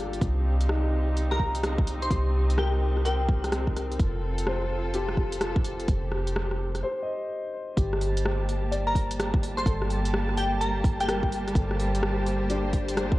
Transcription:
0.00 0.20 G1 medium
0.00 0.18 G3 medium
0.00 0.18 A#3 medium
0.00 0.41 D4 medium
0.00 0.41 F4 medium
0.00 3.96 G4 medium
0.00 0.18 A4 medium
0.00 0.18 D5 medium
0.13 closed hi-hat soft
0.21 2.09 C2 medium
0.21 6.80 C4 medium
0.21 3.96 D#4 medium
0.21 kick loud
0.21 closed hi-hat soft
0.61 closed hi-hat medium
0.69 2.00 D#4 medium
0.69 cross-stick loud
1.17 closed hi-hat soft
1.31 1.56 A#5 medium
1.31 cross-stick medium
1.40 kick medium
1.55 closed hi-hat medium
1.63 cross-stick loud
1.63 closed hi-hat medium
1.78 kick loud
1.87 closed hi-hat medium
2.02 2.27 C6 medium
2.02 closed hi-hat soft
2.11 3.98 C2 medium
2.11 2.57 G4 soft
2.11 kick loud
2.11 closed hi-hat soft
2.50 closed hi-hat medium
2.58 3.89 G4 medium
2.58 3.04 A#4 medium
2.58 2.84 G5 medium
2.58 cross-stick loud
2.97 cross-stick soft
3.05 4.20 A#4 medium
3.05 3.73 G5 medium
3.05 closed hi-hat soft
3.29 kick loud
3.44 cross-stick medium
3.44 closed hi-hat soft
3.52 cross-stick loud
3.52 closed hi-hat medium
3.67 kick medium
3.77 cross-stick soft
3.77 closed hi-hat medium
3.92 closed hi-hat soft
4.00 5.87 F1 medium
4.00 5.87 F4 medium
4.00 6.81 A4 medium
4.00 kick loud
4.00 closed hi-hat soft
4.38 closed hi-hat medium
4.47 5.78 C5 medium
4.47 cross-stick loud
4.94 6.25 G4 medium
4.94 closed hi-hat medium
5.09 cross-stick medium
5.17 kick medium
5.32 closed hi-hat medium
5.41 cross-stick loud
5.41 closed hi-hat medium
5.56 kick loud
5.65 closed hi-hat medium
5.80 closed hi-hat soft
5.88 6.83 F1 medium
5.88 6.83 G4 medium
5.88 kick loud
5.88 closed hi-hat medium
6.12 cross-stick medium
6.27 closed hi-hat medium
6.36 cross-stick loud
6.51 cross-stick soft
6.75 cross-stick soft
6.75 closed hi-hat soft
6.83 7.97 C5 medium
7.02 8.15 D#5 medium
7.77 9.65 G1 medium
7.77 13.19 G3 medium
7.77 13.19 A#3 medium
7.77 9.08 G4 medium
7.77 13.19 G4 medium
7.77 13.19 A5 medium
7.77 kick loud
7.77 closed hi-hat medium
7.93 cross-stick medium
8.01 open hi-hat medium
8.17 closed hi-hat medium
8.26 cross-stick loud
8.49 open hi-hat medium
8.72 10.03 D5 medium
8.72 closed hi-hat medium
8.87 9.12 A#5 medium
8.95 kick medium
8.95 open hi-hat medium
9.11 closed hi-hat medium
9.20 cross-stick loud
9.20 closed hi-hat medium
9.34 kick loud
9.43 open hi-hat medium
9.57 9.82 C6 medium
9.57 cross-stick soft
9.57 closed hi-hat soft
9.66 11.54 G1 medium
9.66 10.98 A4 medium
9.66 kick loud
9.66 closed hi-hat medium
9.82 cross-stick medium
9.90 open hi-hat medium
10.05 closed hi-hat medium
10.14 cross-stick loud
10.29 cross-stick soft
10.37 10.60 G5 medium
10.37 open hi-hat medium
10.61 10.86 A#5 medium
10.61 closed hi-hat medium
10.84 kick loud
10.84 open hi-hat medium
11.00 11.65 G5 medium
11.00 cross-stick soft
11.00 closed hi-hat medium
11.08 12.40 A#4 medium
11.08 cross-stick loud
11.08 closed hi-hat medium
11.23 kick medium
11.32 open hi-hat medium
11.48 cross-stick soft
11.48 closed hi-hat soft
11.55 13.19 G1 medium
11.55 12.87 A4 medium
11.55 13.19 C5 medium
11.55 kick loud
11.55 closed hi-hat medium
11.71 cross-stick medium
11.80 open hi-hat medium
11.95 closed hi-hat medium
12.03 cross-stick loud
12.26 open hi-hat medium
12.50 13.19 D4 medium
12.50 13.19 G4 medium
12.50 closed hi-hat medium
12.73 kick medium
12.73 open hi-hat medium
12.88 closed hi-hat medium
12.97 cross-stick loud
12.97 closed hi-hat medium
13.12 kick loud

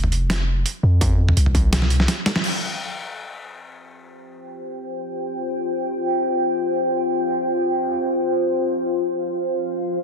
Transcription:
0.00 0.64 F1 medium
0.00 mid tom medium
0.12 closed hi-hat soft
0.30 snare loud
0.30 closed hi-hat medium
0.66 closed hi-hat medium
0.83 1.36 F2 loud
1.01 kick loud
1.01 closed hi-hat medium
1.29 mid tom medium
1.37 2.07 C2 loud
1.37 closed hi-hat medium
1.46 mid tom medium
1.55 kick medium
1.55 closed hi-hat soft
1.73 snare loud
1.73 closed hi-hat medium
1.73 high tom medium
1.82 snare medium
1.90 closed hi-hat soft
2.00 snare medium
2.08 snare medium
2.08 closed hi-hat medium
2.26 snare medium
2.26 closed hi-hat soft
2.36 snare medium
2.44 10.03 F4 medium
2.44 10.03 C5 medium
2.44 8.14 G5 medium
2.44 crash medium
8.16 10.03 F5 medium

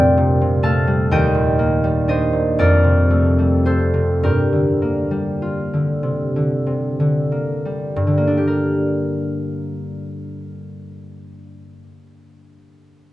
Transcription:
0.00 1.15 F2 medium
0.00 0.40 C3 medium
0.00 1.14 F3 medium
0.00 0.86 G3 medium
0.00 0.62 A3 medium
0.00 2.07 D4 medium
0.00 0.93 C5 medium
0.00 2.58 D5 medium
0.00 0.63 F5 medium
0.00 1.10 G5 medium
0.17 0.56 A#2 soft
0.41 1.15 C3 soft
0.63 1.14 A3 medium
0.63 1.15 F5 medium
0.63 1.15 A5 medium
0.87 1.83 G3 soft
1.11 2.63 D#2 medium
1.11 2.07 D#5 medium
1.11 5.02 G5 medium
1.34 2.32 A#2 soft
1.59 2.62 A#3 medium
1.84 3.37 G3 soft
2.08 2.62 D4 soft
2.08 3.64 C5 medium
2.08 2.63 D#5 medium
2.33 2.62 A#2 soft
2.59 4.28 F2 medium
2.59 4.22 A#4 medium
2.59 4.47 D5 medium
2.84 3.92 C3 soft
3.10 4.27 A3 soft
3.39 5.10 G3 soft
3.65 4.28 C4 soft
3.65 4.28 A4 soft
3.65 4.28 C5 medium
3.94 4.27 C3 soft
4.23 7.95 G2 medium
4.23 8.15 G4 soft
4.23 8.14 A#4 medium
4.53 5.72 D3 soft
4.82 7.31 A#3 soft
5.11 7.64 G3 soft
5.42 8.02 F4 soft
5.74 6.35 D3 soft
6.03 6.56 C3 soft
6.36 6.99 D3 soft
6.67 7.21 C3 soft
7.00 8.02 D3 soft
7.32 8.16 A#3 soft
7.65 11.55 G3 soft
7.96 11.86 G2 medium
8.07 11.97 D3 soft
8.17 11.71 A#3 soft
8.27 11.81 D4 soft
8.37 11.91 G4 soft
8.47 12.01 A#4 soft

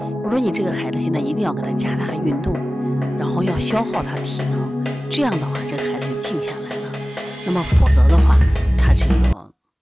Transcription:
0.00 0.29 C#3 medium
0.00 7.22 G#3 medium
0.00 0.29 B3 medium
0.00 0.29 E4 medium
0.00 7.25 G#4 medium
0.00 closed hi-hat soft
0.24 closed hi-hat soft
0.33 7.21 C#3 medium
0.33 7.21 B3 medium
0.33 3.99 F#4 medium
0.47 closed hi-hat soft
0.70 closed hi-hat soft
1.16 closed hi-hat soft
1.62 closed hi-hat soft
1.86 closed hi-hat soft
2.09 closed hi-hat soft
2.32 closed hi-hat soft
2.55 closed hi-hat soft
3.02 closed hi-hat soft
3.47 closed hi-hat medium
3.70 closed hi-hat soft
3.94 closed hi-hat soft
4.02 7.22 G#4 medium
4.17 closed hi-hat soft
4.39 closed hi-hat soft
4.86 closed hi-hat soft
5.32 closed hi-hat soft
5.55 closed hi-hat soft
5.78 closed hi-hat soft
6.02 closed hi-hat soft
6.25 closed hi-hat medium
6.48 closed hi-hat soft
6.71 closed hi-hat medium
6.79 reverse cymbal medium
6.94 closed hi-hat soft
7.17 closed hi-hat medium
7.71 8.40 C#2 medium
7.71 9.33 C#3 medium
7.71 9.33 G#3 medium
7.71 9.33 B3 medium
7.71 9.33 E4 medium
7.71 kick loud
7.71 impact medium
7.86 closed hi-hat soft
7.86 claves soft
8.09 closed hi-hat medium
8.18 snare loud
8.32 closed hi-hat soft
8.41 8.63 G#1 medium
8.41 kick loud
8.41 snare medium
8.41 claves medium
8.55 closed hi-hat medium
8.65 9.33 B1 medium
8.78 closed hi-hat soft
8.87 kick loud
9.01 closed hi-hat medium
9.10 snare loud
9.24 closed hi-hat soft

